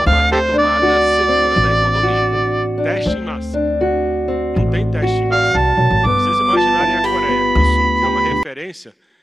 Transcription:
0.05 0.75 D2 medium
0.05 1.52 D2 medium
0.05 1.28 C4 soft
0.05 0.31 F5 medium
0.32 0.38 G4 soft
0.32 0.39 A4 soft
0.32 0.56 C5 medium
0.53 2.77 D4 medium
0.59 2.78 D5 loud
0.82 1.51 D3 medium
0.82 2.02 F#4 medium
1.28 3.03 C4 medium
1.56 3.02 A1 medium
1.56 2.25 A2 medium
2.03 3.03 F#4 medium
2.33 3.01 D3 medium
2.78 3.10 D4 soft
3.06 3.75 D2 medium
3.06 4.52 D2 medium
3.06 4.27 C4 medium
3.54 6.52 D4 medium
3.81 4.50 D3 medium
3.81 5.01 F#4 medium
4.28 6.03 C4 medium
4.56 5.50 A1 medium
4.56 5.25 A2 medium
5.02 6.02 F#4 medium
5.30 5.77 E2 medium
5.30 5.58 F5 medium
5.54 5.75 C2 medium
5.54 6.08 A5 medium
5.77 5.90 B1 medium
5.77 6.06 F#2 soft
5.90 6.04 A1 medium
6.05 7.51 G1 medium
6.05 6.75 G2 medium
6.05 7.28 B3 medium
6.05 6.54 D6 medium
6.52 8.43 F4 medium
6.57 7.07 A5 medium
6.80 7.50 D3 medium
6.80 7.04 E4 medium
7.04 8.02 G4 medium
7.04 8.43 B5 medium
7.28 8.43 B3 medium
7.55 8.43 D2 medium
7.55 8.25 D3 medium
8.03 8.43 G4 medium
8.30 8.43 D3 medium

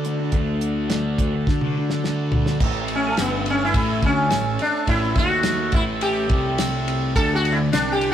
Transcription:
0.00 0.30 D3 medium
0.00 2.58 A3 medium
0.00 2.02 D4 medium
0.00 2.57 D4 soft
0.00 2.58 F#4 soft
0.00 2.58 A4 medium
0.05 0.33 D3 medium
0.05 0.21 A3 medium
0.05 0.19 D4 medium
0.05 closed hi-hat soft
0.20 0.35 A3 medium
0.20 0.36 D4 medium
0.32 1.43 D2 medium
0.32 0.88 D3 medium
0.32 kick medium
0.32 closed hi-hat medium
0.36 0.89 A3 medium
0.36 0.91 D4 medium
0.61 closed hi-hat medium
0.89 1.18 D3 medium
0.89 1.20 A3 medium
0.89 1.21 D4 loud
0.89 snare medium
0.89 closed hi-hat medium
1.18 1.62 D3 medium
1.18 1.34 A3 medium
1.18 1.34 D4 medium
1.18 kick medium
1.18 closed hi-hat medium
1.35 muted distorted electric guitar stroke soft
1.47 2.57 D3 medium
1.47 kick medium
1.47 snare soft
1.61 1.78 D4 medium
1.61 high tom soft
1.65 1.77 A3 soft
1.77 2.05 D3 medium
1.77 1.92 A3 medium
1.77 1.91 D4 medium
1.90 muted distorted electric guitar stroke soft
1.90 snare medium
2.04 2.34 D3 medium
2.04 2.35 A3 medium
2.04 snare medium
2.09 2.36 D4 medium
2.32 2.61 D3 medium
2.32 floor tom medium
2.36 2.51 A3 medium
2.36 2.48 D4 medium
2.46 2.61 D4 medium
2.46 snare medium
2.52 2.62 A3 medium
2.60 3.14 A1 medium
2.60 3.17 A2 loud
2.60 7.13 A3 medium
2.60 7.13 E5 medium
2.60 kick medium
2.60 crash medium
2.64 7.14 C#5 medium
2.64 8.13 A5 medium
2.88 ride medium
2.95 3.07 C#4 medium
3.08 3.20 A3 medium
3.17 3.71 G1 medium
3.17 3.75 G2 loud
3.17 3.49 B3 medium
3.17 snare loud
3.17 ride medium
3.17 tambourine medium
3.46 ride medium
3.50 3.63 C#4 medium
3.65 4.05 E4 medium
3.74 4.01 A1 medium
3.74 4.02 A2 medium
3.74 kick medium
3.74 ride medium
4.02 4.29 D2 medium
4.02 4.31 D3 loud
4.02 4.61 C#4 medium
4.02 kick medium
4.02 ride medium
4.30 4.57 A1 medium
4.30 4.55 A2 medium
4.30 snare medium
4.30 ride medium
4.30 tambourine medium
4.59 4.89 D4 medium
4.59 ride medium
4.87 5.15 A1 medium
4.87 5.16 A2 loud
4.87 5.18 E4 medium
4.87 kick medium
4.87 ride medium
5.15 5.69 D#2 medium
5.15 5.73 D#3 medium
5.15 5.74 F#4 medium
5.15 kick medium
5.15 ride medium
5.43 snare loud
5.43 ride medium
5.43 tambourine medium
5.72 6.26 A1 medium
5.72 6.28 A2 medium
5.72 5.82 E4 medium
5.72 kick loud
5.72 ride medium
6.01 6.55 G4 medium
6.01 ride medium
6.28 7.12 C2 medium
6.28 7.14 C3 loud
6.28 kick medium
6.28 ride medium
6.58 snare medium
6.58 ride medium
6.58 tambourine medium
6.88 ride medium
7.16 7.69 D2 medium
7.16 7.72 D3 loud
7.16 8.13 D3 medium
7.16 8.13 D4 medium
7.16 7.35 A4 loud
7.16 kick medium
7.16 ride medium
7.35 7.53 F#4 medium
7.45 ride medium
7.52 7.58 E4 medium
7.72 8.13 C2 medium
7.72 8.13 C3 loud
7.72 7.92 D4 medium
7.72 snare medium
7.72 ride medium
7.72 tambourine medium
7.92 8.11 G4 medium
8.01 ride medium

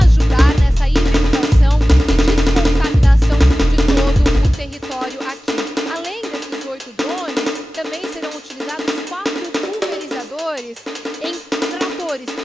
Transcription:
0.01 0.38 A1 loud
0.01 kick loud
0.01 closed hi-hat medium
0.20 snare soft
0.20 closed hi-hat medium
0.30 snare soft
0.39 0.48 C2 loud
0.39 snare loud
0.39 closed hi-hat medium
0.49 snare medium
0.58 1.32 E1 medium
0.58 kick medium
0.58 closed hi-hat medium
0.77 closed hi-hat medium
0.96 snare loud
0.96 closed hi-hat medium
1.06 snare medium
1.14 snare loud
1.14 closed hi-hat medium
1.24 snare soft
1.33 snare loud
1.33 closed hi-hat medium
1.43 snare loud
1.43 closed hi-hat medium
1.52 1.88 A1 loud
1.52 kick loud
1.52 closed hi-hat medium
1.71 closed hi-hat medium
1.81 snare soft
1.90 1.99 C2 loud
1.90 snare loud
1.90 closed hi-hat medium
2.00 snare soft
2.09 2.83 E1 medium
2.09 snare loud
2.09 closed hi-hat medium
2.19 snare loud
2.19 closed hi-hat medium
2.28 snare loud
2.28 closed hi-hat medium
2.38 snare loud
2.38 closed hi-hat medium
2.47 snare loud
2.47 closed hi-hat medium
2.56 snare loud
2.56 closed hi-hat medium
2.65 snare loud
2.65 closed hi-hat medium
2.75 snare soft
2.84 snare medium
2.84 closed hi-hat medium
2.94 kick medium
3.03 3.39 A1 loud
3.03 kick loud
3.03 closed hi-hat medium
3.22 snare soft
3.22 closed hi-hat medium
3.32 snare soft
3.41 3.50 C2 loud
3.41 snare loud
3.41 closed hi-hat medium
3.51 snare medium
3.60 4.34 E1 medium
3.60 snare loud
3.60 closed hi-hat medium
3.78 snare loud
3.78 closed hi-hat medium
3.88 snare loud
3.88 closed hi-hat medium
3.97 snare loud
3.97 closed hi-hat medium
4.07 snare soft
4.16 kick medium
4.16 closed hi-hat medium
4.26 snare loud
4.26 closed hi-hat medium
4.35 4.44 G1 loud
4.35 snare soft
4.45 kick medium
4.45 closed hi-hat medium
4.53 closed hi-hat medium
4.73 closed hi-hat medium
4.83 snare soft
4.91 closed hi-hat medium
5.01 snare soft
5.10 closed hi-hat medium
5.20 snare soft
5.29 open hi-hat medium
5.48 snare loud
5.48 closed hi-hat medium
5.58 snare medium
5.58 closed hi-hat medium
5.67 closed hi-hat medium
5.77 snare loud
5.77 closed hi-hat medium
5.86 snare soft
5.96 closed hi-hat medium
6.05 closed hi-hat medium
6.23 snare soft
6.23 closed hi-hat medium
6.34 snare soft
6.42 closed hi-hat medium
6.52 snare soft
6.61 closed hi-hat medium
6.80 closed hi-hat medium
6.99 snare loud
6.99 closed hi-hat medium
7.09 snare medium
7.18 closed hi-hat medium
7.28 snare soft
7.37 snare loud
7.37 closed hi-hat medium
7.46 snare medium
7.46 closed hi-hat medium
7.55 closed hi-hat medium
7.74 closed hi-hat medium
7.84 snare soft
7.93 closed hi-hat medium
8.04 snare soft
8.12 closed hi-hat medium
8.22 snare soft
8.31 open hi-hat medium
8.50 closed hi-hat medium
8.60 snare soft
8.69 closed hi-hat medium
8.79 snare soft
8.88 snare loud
8.88 closed hi-hat medium
8.98 snare soft
9.07 closed hi-hat medium
9.26 snare loud
9.26 closed hi-hat medium
9.36 snare soft
9.45 closed hi-hat medium
9.54 snare loud
9.54 closed hi-hat medium
9.63 snare soft
9.73 closed hi-hat medium
9.82 snare loud
9.82 closed hi-hat medium
9.92 snare soft
10.01 closed hi-hat medium
10.11 snare medium
10.20 open hi-hat medium
10.39 closed hi-hat medium
10.57 closed hi-hat medium
10.76 closed hi-hat medium
10.86 snare soft
10.95 closed hi-hat medium
11.05 snare soft
11.14 closed hi-hat medium
11.24 snare soft
11.33 open hi-hat medium
11.52 snare loud
11.52 closed hi-hat medium
11.62 snare loud
11.62 closed hi-hat medium
11.71 closed hi-hat medium
11.81 snare loud
11.81 closed hi-hat medium
11.90 snare soft
12.00 closed hi-hat medium
12.09 closed hi-hat medium
12.28 snare soft
12.28 closed hi-hat medium
12.38 snare soft

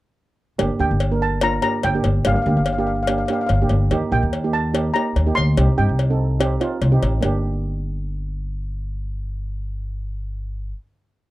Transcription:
0.59 0.68 G1 medium
0.59 0.72 A#3 medium
0.59 0.72 D4 medium
0.59 0.72 G4 medium
0.59 cowbell medium
0.79 0.88 D2 medium
0.79 0.99 A#3 medium
0.79 0.99 D4 medium
0.79 0.99 G4 medium
0.79 1.19 G5 medium
0.91 1.57 G1 medium
1.00 cowbell medium
1.12 1.30 A#3 medium
1.12 1.31 D4 medium
1.12 1.30 A#4 medium
1.22 1.43 A5 medium
1.41 1.55 A#3 medium
1.41 1.56 D4 medium
1.41 1.56 F4 medium
1.41 1.61 A#5 medium
1.41 cowbell medium
1.62 1.82 A#3 medium
1.62 1.82 D4 medium
1.62 1.82 G4 medium
1.62 1.84 A#5 medium
1.62 cowbell medium
1.83 2.00 G1 medium
1.83 2.27 G5 medium
1.83 cowbell medium
1.95 2.13 A#3 medium
1.95 2.14 D4 medium
1.95 2.14 G4 medium
2.04 2.21 G1 medium
2.04 cowbell medium
2.25 2.34 G1 medium
2.25 2.39 A#3 medium
2.25 2.39 D4 medium
2.25 2.39 G4 medium
2.25 2.34 F5 medium
2.25 cowbell medium
2.36 2.41 F5 medium
2.42 2.55 D2 medium
2.42 2.48 F5 medium
2.46 2.65 A#3 medium
2.46 2.65 D4 medium
2.46 2.65 G4 medium
2.46 2.56 F5 soft
2.57 3.23 G1 medium
2.57 2.63 F5 medium
2.64 2.71 F5 soft
2.64 cowbell medium
2.73 2.79 F5 medium
2.78 2.97 A#3 medium
2.78 2.97 D4 medium
2.78 2.97 G4 medium
2.78 2.85 F5 soft
2.87 2.93 F5 medium
2.95 3.01 F5 soft
3.03 3.08 F5 medium
3.07 3.22 A#3 medium
3.07 3.22 D4 medium
3.07 3.22 G4 medium
3.07 3.16 F5 soft
3.07 cowbell medium
3.18 3.24 F5 medium
3.26 3.31 F5 soft
3.26 cowbell medium
3.30 3.48 A#3 medium
3.30 3.48 D4 medium
3.30 3.48 G4 medium
3.30 3.39 F5 medium
3.41 3.45 F5 medium
3.46 3.66 G1 medium
3.46 3.53 F5 medium
3.46 cowbell medium
3.54 3.61 F5 soft
3.62 3.80 A#3 medium
3.62 3.80 D4 medium
3.62 3.80 G4 medium
3.69 3.87 G1 medium
3.69 cowbell soft
3.91 4.00 D#2 medium
3.91 4.04 A#3 medium
3.91 4.05 D#4 medium
3.91 4.04 G4 medium
3.91 cowbell medium
4.12 4.21 A#1 medium
4.12 4.31 A#3 medium
4.12 4.31 D#4 medium
4.12 4.31 G4 medium
4.12 4.55 G5 medium
4.23 4.89 D#2 medium
4.33 cowbell medium
4.44 4.63 A#3 medium
4.44 4.63 D#4 medium
4.44 4.63 G4 medium
4.53 4.96 A5 medium
4.74 4.87 A#3 medium
4.74 4.87 D#4 medium
4.74 4.87 G4 medium
4.74 cowbell medium
4.94 5.14 A#3 medium
4.94 5.14 D#4 medium
4.94 5.14 G4 medium
4.94 5.37 A#5 medium
4.94 cowbell medium
5.16 5.32 D#2 medium
5.16 cowbell medium
5.26 5.45 A#3 medium
5.26 5.45 D#4 medium
5.26 5.45 G4 medium
5.35 5.53 D2 medium
5.35 5.74 C6 loud
5.35 cowbell soft
5.57 5.66 C2 medium
5.57 5.70 C4 medium
5.57 5.70 D#4 medium
5.57 5.70 G4 medium
5.57 cowbell medium
5.77 5.87 G2 medium
5.77 5.96 C4 medium
5.77 5.96 D#4 medium
5.77 5.96 G4 medium
5.77 6.16 G5 medium
5.89 6.55 C2 medium
5.99 cowbell medium
6.10 6.28 C4 medium
6.10 6.28 D#4 medium
6.10 6.28 A4 medium
6.40 6.53 C4 medium
6.40 6.53 D#4 medium
6.40 6.53 G4 medium
6.40 cowbell medium
6.60 6.79 C4 medium
6.60 6.79 D#4 medium
6.60 6.79 F4 medium
6.60 cowbell medium
6.81 6.98 C2 medium
6.81 cowbell medium
6.92 7.11 C4 medium
6.92 7.11 D#4 medium
6.92 7.10 G4 medium
7.02 7.19 A1 medium
7.02 cowbell medium
7.21 10.71 G1 medium
7.21 10.69 A#3 medium
7.21 10.71 D4 medium
7.21 10.73 G4 medium
7.21 cowbell medium

